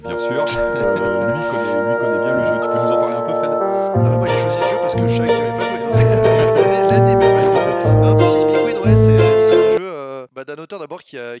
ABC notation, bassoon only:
X:1
M:3/4
L:1/8
Q:1/4=183
K:Bb
V:1 name="Bassoon" clef=bass
B,,6- | B,,6 | B,,6- | B,,4 G,2 |
F,6 | B,6 | A,4 G,2- | G,4 F,2 |
E,6 | A,6 |]